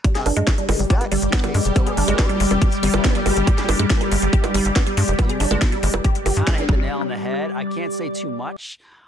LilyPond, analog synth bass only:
\new Staff \with { instrumentName = "Analog synth bass" } { \clef bass \time 4/4 \tempo 4 = 140 r8 g,,16 g,16 r8 g,,16 g,,16 r8 g,,16 g,,16 r8 g,16 f,,16 | r8 g,,16 g,,16 r8 g,,16 f,,16 r8 g,,16 g,,16 r8 g,,16 g,,16 | r8 g,,16 g,16 r8 g,,16 g,,16 r8 g,,16 g,,16 r8 g,16 f,,16 | r8 g,,16 g,,16 r8 g,,16 f,,16 r8 g,,16 g,16 r8 g,,8 |
r1 | }